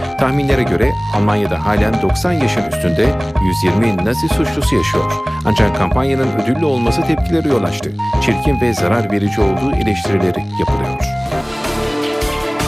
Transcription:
0.03 flute G5, bombo rim, high timbale, short guiro
0.18 fingered electric bass C2, bombo rim, high timbale, long guiro
0.50 fingered electric bass C2, upright piano C4 F4 G#4, bombo low, bombo rim, high conga, low conga, high timbale, short guiro
0.66 bombo rim, high conga, high timbale, short guiro
0.82 fingered electric bass G#1, flute A#5, bombo low, bombo rim, high conga, high timbale, long guiro
0.99 high conga
1.13 upright piano C4 D#4 G#4, bombo rim, high conga, high timbale, short guiro
1.29 flute G#5, bombo rim, high timbale, short guiro
1.45 fingered electric bass D#2, flute G#5, bombo rim, high timbale, long guiro
1.60 flute A#5
1.76 fingered electric bass D#2, upright piano C4 D#4 G#4, flute G#5, bombo low, bombo rim, high conga, high timbale, short guiro
1.93 flute G5, bombo rim, high conga, high timbale, short guiro
2.09 fingered electric bass G#1, bombo low, bombo rim, high conga, high timbale, long guiro
2.24 flute F5, high conga, low conga
2.40 upright piano C4 D#4 G#4, flute G#5, bombo rim, high conga, high timbale, short guiro
2.56 flute F5, bombo rim, high timbale, short guiro
2.71 fingered electric bass D#2, flute D#5, bombo rim, high timbale, long guiro
2.88 high conga
3.04 fingered electric bass D#2, upright piano C4 D#4 G#4, bombo low, bombo rim, high conga, low conga, high timbale, short guiro
3.20 bombo rim, high conga, high timbale, short guiro
3.35 fingered electric bass G#1, flute A#5, bombo low, bombo rim, high conga, high timbale, long guiro
3.51 high conga
3.67 upright piano C4 D#4 G#4, bombo rim, high conga, high timbale, short guiro
3.82 flute G#5, bombo rim, high timbale, short guiro
3.97 fingered electric bass D#2, flute G#5, bombo rim, high timbale, long guiro
4.14 flute A#5
4.28 fingered electric bass D#2, upright piano C4 D#4 G#4, flute G#5, bombo low, bombo rim, high conga, high timbale, low timbale, short guiro
4.46 flute G#5, bombo rim, high timbale, short guiro
4.62 fingered electric bass G#1, flute C6, bombo low, bombo rim, high conga, high timbale, long guiro
4.79 high conga, low conga
4.94 upright piano C4 D#4 G#4, bombo rim, high conga, high timbale, short guiro
5.10 bombo rim, high timbale, short guiro
5.26 fingered electric bass D#2, bombo rim, high timbale, long guiro
5.46 flute A#5
5.58 fingered electric bass D#2, upright piano C4 D#4 G#4, bombo low, bombo rim, high conga, low conga, high timbale, short guiro
5.74 flute G#5, bombo rim, high timbale, short guiro
5.91 fingered electric bass F2, flute F5, bombo low, bombo rim, high conga, long guiro
6.08 high conga
6.22 fingered electric bass G#2, upright piano C4 F4 G#4, flute F5, bombo rim, high conga, short guiro
6.39 bombo rim, short guiro
6.54 fingered electric bass G#2, flute G#5, bombo rim, long guiro
6.72 flute G#5
6.86 fingered electric bass C2, upright piano C4 F4 G#4, bombo low, bombo rim, high conga, short guiro
7.02 flute G5, bombo rim, short guiro
7.18 fingered electric bass F2, flute F5, bombo low, bombo rim, high conga, long guiro
7.35 high conga
7.50 fingered electric bass G#2, upright piano C4 F4 G#4, bombo rim, high conga, short guiro
7.65 bombo rim, short guiro
7.81 fingered electric bass G#2, bombo rim, long guiro
7.99 flute A#5
8.13 fingered electric bass C2, upright piano C4 F4 G#4, bombo low, bombo rim, high conga, short guiro
8.29 flute G#5, bombo rim, short guiro
8.45 fingered electric bass F2, bombo low, bombo rim, high conga, long guiro
8.63 high conga
8.77 fingered electric bass G#2, upright piano C4 F4 G#4, flute F5, bombo rim, high conga, short guiro
8.94 bombo rim, short guiro
9.08 fingered electric bass G#2, flute F5, bombo rim, long guiro
9.25 flute G5, high conga
9.40 fingered electric bass C2, upright piano C4 F4 G#4, bombo low, bombo rim, high conga, short guiro
9.57 flute G#5, bombo rim, short guiro
9.72 fingered electric bass F2, flute G5, bombo low, bombo rim, high conga, long guiro
9.89 high conga
10.04 fingered electric bass G#2, upright piano C4 F4 G#4, flute F5, bombo rim, high conga, short guiro
10.20 bombo rim, short guiro
10.36 fingered electric bass G#2, flute G#5, bombo rim, long guiro
10.52 flute A#5
10.68 fingered electric bass C2, upright piano C4 F4 G#4, bombo low, bombo rim, high conga, short guiro
10.84 flute G#5, bombo rim, short guiro
10.99 fingered electric bass C2, flute F5, bombo low, bombo rim, high conga, long guiro
11.17 high conga
11.31 fingered electric bass D#2, upright piano C4 D#4 G4, flute F5, bombo rim, high conga, short guiro

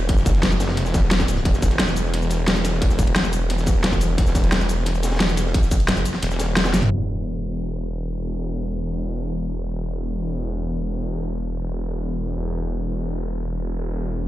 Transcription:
0.09 detuned saw bass F#1, kick, closed hi-hat
0.17 snare, shaker
0.26 kick, closed hi-hat, shaker
0.34 snare, closed hi-hat
0.43 snare, closed hi-hat
0.52 snare, shaker
0.60 snare, closed hi-hat, shaker
0.68 detuned saw bass F1, snare
0.77 snare, closed hi-hat
0.85 snare, shaker
0.94 detuned saw bass E1, kick, snare, closed hi-hat, shaker
1.02 snare
1.11 snare, closed hi-hat
1.20 kick, snare, closed hi-hat, shaker
1.28 snare, closed hi-hat, shaker
1.37 closed hi-hat
1.45 detuned saw bass E1, kick, closed hi-hat
1.54 snare, shaker
1.62 kick, closed hi-hat, shaker
1.71 snare, closed hi-hat
1.79 snare, closed hi-hat
1.88 snare, shaker
1.96 closed hi-hat, shaker
2.06 snare
2.14 snare, closed hi-hat
2.22 shaker
2.31 snare, closed hi-hat, shaker
2.47 snare, closed hi-hat
2.56 shaker
2.64 snare, closed hi-hat, shaker
2.73 snare
2.81 detuned saw bass E1, kick, closed hi-hat
2.90 snare, shaker
2.99 kick, closed hi-hat, shaker
3.07 closed hi-hat
3.16 snare, closed hi-hat
3.24 snare, shaker
3.33 closed hi-hat, shaker
3.50 snare, closed hi-hat
3.58 snare, shaker
3.67 kick, closed hi-hat, shaker
3.84 snare, closed hi-hat
3.92 kick, snare, shaker
4.00 closed hi-hat, shaker
4.18 detuned saw bass E1, kick, closed hi-hat
4.27 snare, shaker
4.35 kick, closed hi-hat, shaker
4.44 snare, closed hi-hat
4.52 snare, closed hi-hat
4.61 snare, shaker
4.69 closed hi-hat, shaker
4.78 snare
4.86 snare, closed hi-hat
4.95 shaker
5.03 snare, closed hi-hat, shaker
5.11 snare, closed hi-hat
5.16 snare, closed hi-hat
5.20 snare, closed hi-hat
5.29 shaker
5.37 snare, closed hi-hat, shaker
5.46 snare
5.54 kick, closed hi-hat
5.63 snare, shaker
5.71 kick, closed hi-hat, shaker
5.80 closed hi-hat
5.88 detuned saw bass F#1, snare, closed hi-hat
5.97 snare, closed hi-hat, shaker
6.05 closed hi-hat, shaker
6.14 snare
6.22 detuned saw bass E1, snare, closed hi-hat
6.31 snare, shaker
6.40 snare, closed hi-hat, shaker
6.57 snare, closed hi-hat
6.65 snare, closed hi-hat, shaker
6.74 detuned saw bass F#1, snare, closed hi-hat, shaker
6.82 closed hi-hat, mid tom
6.91 detuned saw bass E1
12.36 detuned saw bass E1

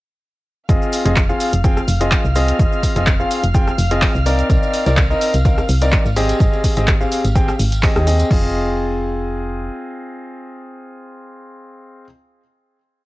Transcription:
0.69 fm bass F1, grand piano C4 F4 G#4 D#5, violin section F5 F6, kick, closed hi-hat, shaker
0.82 shaker
0.93 open hi-hat, shaker
1.05 fm bass F1, grand piano C4 F4 G#4 D#5, closed hi-hat, shaker
1.16 kick, clap, closed hi-hat, shaker
1.29 grand piano C4 F4 G#4 F5, shaker
1.40 open hi-hat, shaker
1.53 fm bass F1, closed hi-hat, shaker
1.64 grand piano C4 F4 G#4 G5, kick, closed hi-hat, shaker
1.77 cross-stick, shaker
1.88 fm bass F1, open hi-hat, shaker
2.01 grand piano C4 F4 G#4 D#5, closed hi-hat, shaker
2.12 kick, clap, closed hi-hat, shaker
2.24 fm bass C2, shaker
2.36 grand piano C4 F4 G#4 D#5, open hi-hat, shaker
2.48 closed hi-hat, shaker
2.59 fm bass F1, grand piano C4, kick, closed hi-hat, shaker
2.72 shaker
2.83 kick, open hi-hat, shaker
2.96 fm bass F1, grand piano C4 F4 G#4 D#5, closed hi-hat, shaker
3.07 kick, clap, closed hi-hat, shaker
3.20 grand piano C4 F4 G#4 F5, shaker
3.31 open hi-hat, shaker
3.44 fm bass F1, closed hi-hat, shaker
3.55 grand piano C4 F4 G#4 G5, kick, closed hi-hat, shaker
3.68 cross-stick, shaker
3.78 fm bass F1, open hi-hat, shaker
3.91 grand piano C4 F4 G#4 D#5, closed hi-hat, shaker
4.02 kick, clap, open hi-hat, shaker
4.15 fm bass C2, shaker
4.26 grand piano C4 D#4 A#4 D5, open hi-hat, shaker
4.39 closed hi-hat, shaker
4.50 fm bass C2, grand piano C4 D#4 A#4 D5, kick, closed hi-hat, tambourine, shaker
4.63 tambourine, shaker
4.74 open hi-hat, shaker
4.86 fm bass C2, grand piano C4 D#4 A#4 D5, closed hi-hat, tambourine, shaker
4.97 kick, clap, closed hi-hat, tambourine, shaker
5.10 grand piano C4 D#4 A#4 D#5, tambourine, shaker
5.21 open hi-hat, shaker
5.34 fm bass C2, closed hi-hat, tambourine, shaker
5.45 grand piano C4 D#4 A#4 F5, kick, closed hi-hat, tambourine, shaker
5.58 cross-stick, tambourine, shaker
5.69 fm bass C2, open hi-hat, shaker
5.82 grand piano C4 D#4 A#4 D5, closed hi-hat, tambourine, shaker
5.92 kick, clap, closed hi-hat, shaker
6.05 fm bass G#1, tambourine, shaker
6.16 grand piano C4 G4 G#4 D#5, open hi-hat, shaker
6.29 closed hi-hat, tambourine, shaker
6.40 fm bass G#1, kick, closed hi-hat, tambourine, shaker
6.53 tambourine, shaker
6.64 kick, open hi-hat, shaker
6.77 fm bass G#1, grand piano C4 G4 G#4 D#5, closed hi-hat, tambourine, shaker
6.87 kick, clap, closed hi-hat, tambourine, shaker
7.01 grand piano C4 G4 G#4 F5, tambourine, shaker
7.12 open hi-hat, shaker
7.25 fm bass G#1, closed hi-hat, tambourine, shaker
7.36 grand piano C4 G4 G#4 G5, kick, closed hi-hat, tambourine, shaker
7.48 cross-stick, tambourine, shaker
7.59 fm bass G#1, open hi-hat, shaker
7.72 closed hi-hat, tambourine, shaker
7.83 grand piano C4 G4 G#4 D#5, kick, clap, open hi-hat, tambourine, shaker
7.96 fm bass D#2, grand piano C4 G4 G#4 D#5, cross-stick, tambourine, shaker
8.07 grand piano C4 G4 G#4 D#5, open hi-hat, shaker
8.19 closed hi-hat, tambourine, shaker
8.31 fm bass F1, grand piano C4 F4 G#4 D#5, kick, crash

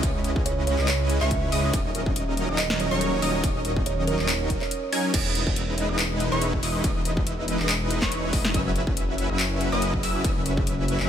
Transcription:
Already playing: harp D#4 G#4 B4 C#5
0.03 detuned saw bass C#2, supersaw synth G#3 C#4 E4 B4 D#5, harp C#4, synth pluck D#6, kick, closed hi-hat, ride
0.15 harp B4
0.24 harp G#4, closed hi-hat
0.36 harp G#4, kick
0.46 kalimba C#5, harp C#5, closed hi-hat
0.57 harp C#5
0.67 harp C#5, kalimba C#5, closed hi-hat
0.79 detuned saw bass C#2, supersaw synth G#3 C#4 E4 B4 D#5, harp C#4, kalimba C#5, synth pluck D#6, clap
0.88 harp C#4, kalimba C#5, clap, closed hi-hat, ride
1.00 harp B4
1.10 harp G#4, closed hi-hat
1.21 detuned saw bass C#2, supersaw synth G#3 C#4 E4 B4 C#5, harp G#4, kalimba E5, synth pluck C#6, clap
1.31 harp C#5, kalimba E5, kick, closed hi-hat
1.43 harp C#5
1.52 detuned saw bass C#2, supersaw synth G#3 C#4 E4 B4 D#5, harp C#5, synth pluck D#6, open hi-hat
1.64 harp C#4
1.73 detuned saw bass D#1, supersaw synth F#3 C#4 D#4 A#4 D#5, harp C#4, synth pluck D#6, kick, closed hi-hat, ride
1.85 harp C#5
1.95 harp A#4, closed hi-hat
2.06 kick
2.16 harp D#5, closed hi-hat
2.28 harp D#5
2.37 harp D#5, closed hi-hat
2.49 detuned saw bass D#1, supersaw synth F#3 C#4 D#4 A#4 D#5, harp C#4, synth pluck D#6
2.58 kalimba D#5, clap, closed hi-hat, ride
2.70 harp C#5, snare
2.80 harp A#4, kalimba C#5, closed hi-hat
2.91 detuned saw bass D#1, supersaw synth F#3 C#4 D#4 A#4 C#5, harp A#4, kalimba C#5, synth pluck C#6
3.01 harp D#5, closed hi-hat
3.13 harp D#5
3.22 detuned saw bass D#1, supersaw synth F#3 C#4 D#4 A#4 D#5, harp D#5, synth pluck D#6, open hi-hat
3.34 harp C#4
3.43 detuned saw bass D#1, supersaw synth F#3 C#4 D#4 A#4 D#5, synth pluck D#6, kick, closed hi-hat, ride
3.55 harp C#5
3.65 harp A#4, closed hi-hat
3.77 harp A#4, kick
3.86 kalimba C#5, harp D#5, closed hi-hat
3.98 harp D#5
4.07 kalimba A#4, harp D#5, closed hi-hat
4.19 detuned saw bass D#1, supersaw synth F#3 C#4 D#4 A#4 D#5, harp C#4, synth pluck D#6, clap
4.29 harp C#4, clap, closed hi-hat, ride
4.40 harp C#5
4.50 harp A#4, kick, closed hi-hat
4.61 harp A#4, kalimba C#5, clap
4.71 harp D#5, closed hi-hat
4.83 harp D#5
4.92 supersaw synth F#3 C#4 D#4 A#4 G#5, harp D#5, synth pluck G#6, open hi-hat
5.04 harp C#4
5.14 detuned saw bass E1, supersaw synth G#3 D#4 E4 B4 D#5, harp D#4, synth pluck D#6, kick, closed hi-hat, ride, crash
5.26 harp D#5
5.35 harp B4, closed hi-hat
5.47 harp B4, kick
5.56 harp E5, closed hi-hat
5.68 harp E5
5.78 harp E5, closed hi-hat
5.89 detuned saw bass E1, supersaw synth G#3 D#4 E4 B4 D#5, harp D#4, synth pluck D#6
5.99 harp D#4, clap, closed hi-hat, ride
6.11 harp D#5
6.20 harp B4, closed hi-hat
6.32 detuned saw bass E1, supersaw synth G#3 D#4 E4 B4 C#5, harp B4, synth pluck C#6
6.42 harp E5, closed hi-hat
6.53 harp E5, kick
6.63 detuned saw bass E1, supersaw synth G#3 D#4 E4 B4 D#5, harp E5, synth pluck D#6, open hi-hat
6.75 harp D#4
6.84 detuned saw bass E1, supersaw synth G#3 D#4 E4 B4 D#5, harp D#4, synth pluck D#6, kick, closed hi-hat, ride
6.96 harp D#5
7.05 harp B4, closed hi-hat
7.17 harp B4, kick
7.27 harp E5, closed hi-hat
7.38 harp E5
7.48 harp E5, closed hi-hat
7.59 detuned saw bass E1, supersaw synth G#3 D#4 E4 B4 D#5, harp D#4, synth pluck D#6, clap
7.69 harp D#4, clap, closed hi-hat, ride
7.81 harp D#5
7.90 harp B4, closed hi-hat
8.02 detuned saw bass E1, supersaw synth G#3 D#4 E4 B4 C#5, harp B4, synth pluck C#6, kick, clap, snare
8.12 harp E5, closed hi-hat
8.24 harp E5
8.33 detuned saw bass E1, supersaw synth G#3 D#4 E4 B4 D#5, synth pluck D#6, kick, open hi-hat
8.45 harp D#4, snare
8.54 detuned saw bass F#1, supersaw synth F#3 C#4 E4 B4 E5, harp C#4, synth pluck E6, kick, closed hi-hat, ride
8.66 harp C#5
8.76 harp B4, closed hi-hat
8.87 harp B4, kick
8.97 harp E5, closed hi-hat
9.09 harp E5
9.18 harp E5, closed hi-hat
9.29 detuned saw bass F#1, supersaw synth F#3 C#4 E4 B4 E5, harp C#4, synth pluck E6
9.39 harp C#4, clap, closed hi-hat, ride
9.51 harp C#5
9.61 harp B4, closed hi-hat
9.72 detuned saw bass F#1, supersaw synth F#3 C#4 E4 B4 D#5, harp B4, synth pluck D#6
9.82 harp E5, closed hi-hat
9.94 harp E5, kick
10.03 detuned saw bass F#1, supersaw synth F#3 C#4 E4 B4 E5, harp E5, synth pluck E6, open hi-hat
10.15 harp C#4
10.24 detuned saw bass F#1, supersaw synth F#3 C#4 E4 B4 E5, harp C#4, synth pluck E6, kick, closed hi-hat, ride
10.36 harp C#5
10.46 harp B4, closed hi-hat
10.57 harp B4, kick
10.67 harp E5, closed hi-hat
10.79 harp E5
10.88 harp E5, closed hi-hat
11.00 detuned saw bass F#1, supersaw synth F#3 C#4 E4 B4 E5, harp C#4, synth pluck E6, clap

